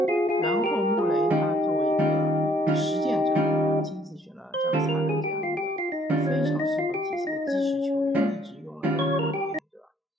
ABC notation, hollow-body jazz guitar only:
X:1
M:4/4
L:1/8
Q:"Swing" 1/4=175
K:Ebmix
V:1 name="Hollow-body jazz guitar"
z6 z [E,G,DF] | z3 [E,G,DF]3 z [E,G,DF] | z3 [E,G,DF]3 z2 | z3 [E,G,DF]3 z2 |
z3 [E,G,DF]3 z2 | z6 z [B,,A,DF] | z3 [E,G,DF]3 z2 |]